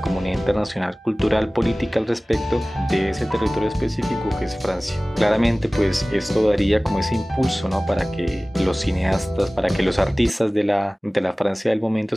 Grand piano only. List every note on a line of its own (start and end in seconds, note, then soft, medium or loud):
0.00 1.72 G5 medium
2.34 2.70 A5 medium
2.72 2.89 G5 medium
2.72 2.76 A5 medium
2.90 3.34 F#5 medium
3.31 3.46 B5 medium
3.45 4.00 A5 loud
4.02 4.32 A5 medium
4.30 4.84 F#5 medium
6.88 7.31 A5 loud
7.30 7.43 G5 medium
7.45 7.51 F#5 medium
7.72 10.30 G5 medium